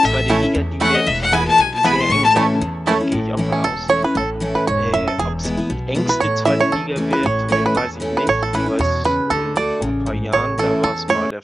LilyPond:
<<
  \new Staff \with { instrumentName = "Fiddle" } { \time 4/4 \key a \major \tempo 4 = 233 e''4. r4. fis''8 dis''8 | e''8 fis''8 gis''8 a''8 gis''8 a''8 b''8 c'''8 | cis'''8 a''8 r2. | r1 |
r1 | r1 | r1 | r1 |
r1 | r1 | r1 | }
  \new Staff \with { instrumentName = "Five-string banjo" } { \time 4/4 \key a \major r4 <a cis' e'>8 r4. <a cis' e'>8 r8 | r4 <b e'>8 r4. <b e'>8 r8 | r4 <a cis' e'>8 r4. <a cis' e'>8 r8 | r4. cis'8 a'4 cis''8 b'8 |
a'8 r4 b'8 cis''4 e''8 a'8 | gis'8 r2. b'8 | cis''4 e''8 cis''8 a'8 r4 b'8 | cis''4 cis''8 b'8 a'8 r4 b'8 |
cis''8 a'8 b'8 r8 cis''4 b'4 | a'4 d''4 r2 | cis''4 a'4 a'4 cis''4 | }
  \new Staff \with { instrumentName = "Mandolin" } { \time 4/4 \key a \major r4 <a e' cis'' a''>8 r4. <a e' cis'' a''>8 r8 | r4 <b e' b' gis''>8 r4. <b e' b' gis''>8 r8 | r4 <a e' cis'' a''>8 r4. <a e' cis'' a''>8 r8 | r1 |
r1 | r1 | r1 | r1 |
r1 | r1 | r1 | }
  \new Staff \with { instrumentName = "Steel-string acoustic guitar" } { \time 4/4 \key a \major << { r4 <e a cis' e'>8 <cis' e'>8 r4 <e a cis' e'>4 | r4 <e gis b e'>4 r4 <e gis b e'>4 | r4 <e a cis' e'>4 r4 <e a cis' e'>8 <cis' e'>8 | r4 <e a cis' e'>4 r4 <e a cis' e'>8 <cis' e'>8 |
r4 <e a cis' e'>4 r2 | r4 <e gis b e'>8 <b e'>8 r4 <e gis b e'>8 <b e'>8 | r4 <e a cis' e'>8 <cis' e'>8 r4 <e a cis' e'>8 <cis' e'>8 | r4 <e a cis' e'>4 r4 <e a cis' e'>4 |
r4 <e a cis' e'>8 <cis' e'>8 r2 | r4 <d a d' fis'>4 r2 | r4 <e a cis' e'>4 r4 <e a cis' e'>4 | } \\ { a,2 e,2 | e,2 b,2 | a,2 e,2 | a,2 e,2 |
a,2 gis,4 fis,4 | e,2 b,2 | a,2 e,2 | a,2 e,2 |
a,2 b,4 cis4 | d2 cis4 gis,4 | a,2 e,2 | } >> }
  \new Staff \with { instrumentName = "Upright bass" } { \clef bass \time 4/4 \key a \major a,,2 e,2 | e,,2 b,,2 | a,,2 e,2 | a,,2 e,,2 |
a,,2 e,,2 | e,,2 b,,2 | a,,2 e,2 | a,,2 e,2 |
a,,2 e,2 | d,2 a,,2 | a,,2 e,2 | }
>>